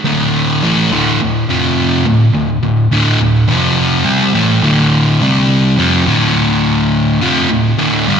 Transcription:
0.05 0.62 D2 medium
0.05 0.62 A2 loud
0.05 0.62 D3 loud
0.63 0.91 A2 medium
0.63 0.91 E3 loud
0.63 0.91 A3 loud
0.91 1.19 D2 medium
0.91 1.20 A2 medium
0.91 1.20 D3 medium
1.21 1.43 D2 medium
1.21 1.44 A2 medium
1.49 2.05 F2 medium
1.49 2.05 C3 medium
1.49 2.06 F3 medium
2.06 2.29 D2 medium
2.06 2.29 A2 medium
2.35 2.57 D2 medium
2.35 2.57 A2 medium
2.63 2.86 D2 medium
2.63 2.86 A2 medium
2.91 3.19 D2 loud
2.91 3.20 A2 medium
2.91 3.20 D3 loud
3.21 3.44 D2 medium
3.21 3.44 A2 medium
3.48 4.05 F2 loud
3.48 4.04 C3 loud
3.48 4.05 F3 loud
4.05 4.33 C3 medium
4.05 4.33 G3 medium
4.05 4.34 C4 medium
4.34 4.62 A2 medium
4.34 4.63 E3 medium
4.34 4.63 A3 medium
4.62 5.19 D2 loud
4.62 5.20 A2 medium
4.62 5.20 D3 medium
5.21 5.77 C3 medium
5.21 5.77 G3 medium
5.21 5.78 C4 loud
5.78 6.06 F2 medium
5.78 6.06 C3 loud
5.78 6.06 F3 loud
6.06 7.20 D2 medium
6.06 7.20 A2 medium
6.06 7.21 D3 medium
7.21 7.49 F2 medium
7.21 7.49 C3 medium
7.21 7.49 F3 medium
7.49 7.73 D2 medium
7.49 7.73 A2 medium
7.78 8.06 D2 medium
7.78 8.06 A2 medium
7.78 8.06 D3 medium
8.08 8.19 G2 loud
8.08 8.19 D3 medium
8.08 8.19 G3 loud

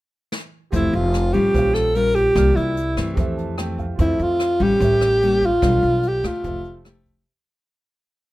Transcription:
0.32 snare soft
0.71 0.92 F1 medium
0.71 1.52 F3 soft
0.71 1.13 A3 medium
0.71 1.13 C4 soft
0.71 1.13 E4 soft
0.71 1.50 G4 soft
0.71 1.52 A4 soft
0.71 1.53 C5 soft
0.71 kick medium
0.71 closed hi-hat soft
0.75 0.97 E4 medium
0.75 1.55 E5 medium
0.93 1.31 F1 medium
0.93 1.35 F4 medium
0.93 closed hi-hat soft
1.14 cross-stick medium
1.14 closed hi-hat soft
1.33 1.53 A1 medium
1.33 1.92 G3 medium
1.33 1.92 C#4 medium
1.33 1.92 F4 medium
1.33 1.76 G4 medium
1.33 kick soft
1.33 closed hi-hat soft
1.52 2.32 A#1 medium
1.52 2.34 A#2 medium
1.52 2.30 G4 soft
1.52 2.34 C5 soft
1.52 kick medium
1.52 closed hi-hat soft
1.56 2.35 C#5 soft
1.56 2.37 F5 medium
1.74 1.97 A4 medium
1.74 cross-stick soft
1.74 closed hi-hat soft
1.95 2.33 G3 soft
1.95 2.33 C#4 soft
1.95 2.33 F4 medium
1.95 2.16 A#4 medium
1.95 closed hi-hat soft
2.15 2.57 G4 medium
2.15 kick soft
2.15 closed hi-hat soft
2.32 2.55 C2 loud
2.32 3.15 C3 soft
2.32 2.76 G3 soft
2.32 2.76 A#3 medium
2.32 3.12 G4 soft
2.32 3.15 A#4 soft
2.32 3.16 D5 soft
2.32 kick medium
2.36 2.77 F4 medium
2.36 3.17 F6 medium
2.36 cross-stick medium
2.36 closed hi-hat soft
2.56 2.95 C2 medium
2.56 3.17 E4 medium
2.56 closed hi-hat soft
2.77 closed hi-hat soft
2.97 3.16 G2 medium
2.97 3.55 E3 medium
2.97 3.55 A3 medium
2.97 3.56 C4 medium
2.97 kick soft
2.97 cross-stick medium
2.97 closed hi-hat soft
3.14 3.97 F2 soft
3.14 3.95 F2 medium
3.14 3.96 G4 medium
3.14 3.97 A4 medium
3.14 3.98 C5 soft
3.14 kick medium
3.14 closed hi-hat soft
3.20 3.99 E5 medium
3.37 3.57 A5 soft
3.37 closed hi-hat soft
3.58 3.85 E3 medium
3.58 3.85 A3 soft
3.58 3.85 C4 medium
3.58 3.77 G5 medium
3.58 cross-stick medium
3.58 closed hi-hat soft
3.78 3.98 F5 soft
3.78 kick soft
3.78 closed hi-hat soft
3.95 4.18 F2 medium
3.95 4.79 F2 medium
3.95 4.78 F4 medium
3.95 4.79 A4 soft
3.95 kick medium
3.95 closed hi-hat soft
4.00 4.58 A3 medium
4.00 4.58 C4 medium
4.00 4.24 E4 medium
4.00 4.80 C5 soft
4.00 4.81 E5 medium
4.19 4.58 F2 medium
4.19 4.64 F4 medium
4.19 closed hi-hat soft
4.40 cross-stick medium
4.40 closed hi-hat soft
4.60 4.79 A1 medium
4.60 5.19 G3 medium
4.60 5.19 C#4 medium
4.60 5.47 G4 loud
4.60 kick soft
4.60 closed hi-hat soft
4.78 5.59 A1 medium
4.78 5.61 A2 medium
4.78 5.60 G4 soft
4.78 5.61 A#4 soft
4.78 kick medium
4.78 closed hi-hat soft
4.82 5.62 C#5 soft
4.82 5.63 E5 medium
5.01 cross-stick soft
5.01 closed hi-hat soft
5.22 5.49 G3 soft
5.22 5.49 A#3 soft
5.22 5.49 C#4 soft
5.22 closed hi-hat soft
5.42 6.10 F4 loud
5.42 kick soft
5.42 closed hi-hat soft
5.58 6.43 B2 medium
5.58 6.41 F4 soft
5.58 6.42 A4 soft
5.58 6.43 B4 soft
5.58 kick medium
5.62 5.82 B1 medium
5.62 6.04 G3 soft
5.62 6.04 D4 soft
5.62 6.04 F4 medium
5.62 6.44 D5 medium
5.62 cross-stick medium
5.62 closed hi-hat soft
5.83 6.21 B1 medium
5.83 closed hi-hat soft
6.03 closed hi-hat soft
6.08 6.28 G4 medium
6.24 6.43 D2 medium
6.24 6.82 A3 medium
6.24 6.87 F4 medium
6.24 6.83 G4 medium
6.24 kick soft
6.24 cross-stick medium
6.24 closed hi-hat soft
6.41 7.23 F1 medium
6.41 7.24 G4 soft
6.41 7.25 A4 soft
6.41 7.26 C5 soft
6.41 kick soft
6.41 closed hi-hat soft
6.46 7.26 F3 medium
6.46 7.27 E5 soft
6.64 closed hi-hat soft
6.85 7.24 A3 soft
6.85 7.24 E4 soft
6.85 7.24 G4 soft
6.85 cross-stick medium
6.85 closed hi-hat soft
7.06 kick soft
7.06 closed hi-hat soft

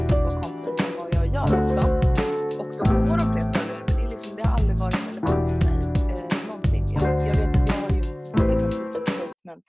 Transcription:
0.00 0.40 E1 loud
0.00 1.42 E3 medium
0.00 1.44 D4 medium
0.00 1.45 F#4 medium
0.00 1.46 G4 medium
0.09 0.63 D5 loud
0.09 kick loud
0.09 closed hi-hat medium
0.09 shaker medium
0.30 shaker medium
0.43 closed hi-hat medium
0.43 shaker soft
0.63 0.97 B4 medium
0.63 shaker soft
0.78 snare loud
0.78 clap medium
0.78 closed hi-hat medium
0.78 shaker medium
0.98 shaker medium
1.12 1.44 G1 medium
1.12 kick loud
1.12 closed hi-hat medium
1.35 shaker soft
1.44 2.81 D3 medium
1.44 2.82 A3 medium
1.44 closed hi-hat medium
1.44 shaker medium
1.48 1.99 D2 medium
1.48 2.84 C4 medium
1.48 1.68 A4 medium
1.53 2.85 F#4 medium
1.68 1.81 C5 medium
1.68 shaker soft
1.82 2.14 C5 medium
1.82 kick medium
1.82 closed hi-hat medium
2.02 2.15 C2 medium
2.02 kick medium
2.02 shaker soft
2.15 2.48 A4 medium
2.15 snare loud
2.15 clap medium
2.15 closed hi-hat medium
2.15 shaker medium
2.38 shaker soft
2.51 closed hi-hat soft
2.51 shaker soft
2.73 shaker soft
2.81 5.21 A2 medium
2.81 5.22 A3 medium
2.81 kick loud
2.81 closed hi-hat medium
2.81 shaker medium
2.86 3.51 A1 loud
2.86 2.94 B3 medium
2.90 5.27 C4 medium
2.90 5.25 G4 medium
3.06 shaker medium
3.19 closed hi-hat medium
3.19 shaker soft
3.40 shaker soft
3.53 snare loud
3.53 clap medium
3.53 closed hi-hat medium
3.53 shaker medium
3.74 shaker soft
3.88 kick loud
3.88 closed hi-hat medium
4.10 shaker soft
4.21 closed hi-hat medium
4.21 shaker medium
4.43 kick loud
4.43 shaker soft
4.58 4.89 A1 loud
4.58 kick medium
4.58 closed hi-hat medium
4.78 shaker soft
4.91 snare loud
4.91 clap medium
4.91 closed hi-hat medium
4.91 shaker medium
5.13 shaker soft
5.23 6.94 E3 medium
5.23 6.95 D4 medium
5.23 shaker soft
5.27 5.92 E1 loud
5.27 6.97 F#4 medium
5.27 closed hi-hat medium
5.32 6.98 G4 medium
5.48 shaker soft
5.61 kick loud
5.61 closed hi-hat medium
5.61 shaker medium
5.82 shaker soft
5.95 kick medium
5.95 closed hi-hat medium
5.95 shaker medium
6.16 shaker soft
6.30 snare loud
6.30 clap medium
6.30 closed hi-hat medium
6.30 shaker medium
6.51 shaker medium
6.64 6.96 G1 medium
6.64 kick loud
6.64 closed hi-hat medium
6.64 shaker medium
6.88 shaker soft
6.96 7.51 D2 medium
6.96 8.33 D3 medium
6.96 8.34 D4 medium
6.96 closed hi-hat medium
6.96 shaker medium
7.02 8.36 F#4 medium
7.02 8.37 C5 medium
7.20 shaker soft
7.33 kick medium
7.33 closed hi-hat medium
7.33 shaker medium
7.54 7.67 C2 medium
7.54 kick loud
7.54 shaker soft
7.67 snare loud
7.67 clap medium
7.67 closed hi-hat medium
7.67 shaker medium
7.90 kick medium
7.90 shaker medium
8.03 closed hi-hat medium
8.03 shaker soft
8.25 shaker soft
8.34 9.33 A3 medium
8.34 9.33 E4 medium
8.34 kick loud
8.34 closed hi-hat medium
8.38 8.69 A1 loud
8.38 9.33 G4 medium
8.38 8.91 C5 medium
8.38 shaker medium
8.42 8.48 B4 medium
8.49 9.33 C4 medium
8.58 shaker soft
8.71 closed hi-hat medium
8.93 9.25 B4 medium
8.93 shaker soft
9.06 snare loud
9.06 clap medium
9.06 closed hi-hat medium
9.06 shaker medium
9.27 shaker medium

